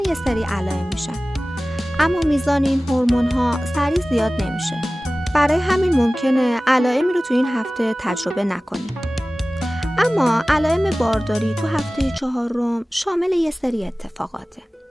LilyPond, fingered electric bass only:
\new Staff \with { instrumentName = "Fingered electric bass" } { \clef bass \time 7/4 \key e \major \tempo 4 = 138 e,8 e,4. e8 b,,8 e,2 e,2 | e,8 e,4. e,8 dis,8 e4. e,8 dis,2 | r1. r4 | e,8 e,4 e4. e,4. gis,2 e,8 | }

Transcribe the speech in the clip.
یه سری علائم میشن. اما میزان این هورمون ها سریع زیاد نمیشه. برای همین ممکنه علائمی رو تو این هفته تجربه نکنیم. اما علائم بارداری تو هفته چهارم شامل یه سری اتفاقاته.